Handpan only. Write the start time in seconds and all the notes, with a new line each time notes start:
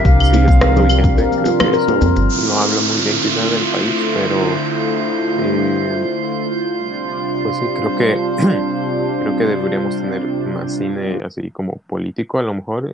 0.05 G4
0.33 C4
0.61 A#4
0.89 G4
1.17 A#4
1.45 F4
1.73 A#4
1.88 F4
2.01 C4